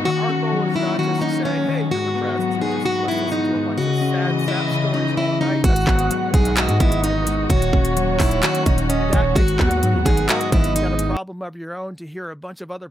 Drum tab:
HH |----------------|----------------|----------------|xx-xx-xxxxxxx-x-|
CP |----------------|----------------|----------------|--x-----x-------|
BD |----------------|----------------|----------------|o-o---o---o-----|

HH |xx-xx-oxxxxxx-x-|xx-xx-xxxxxxx-x-|
CP |------x-x-------|--x-----x-------|
BD |o-o---o---o---o-|o-o---o---o-----|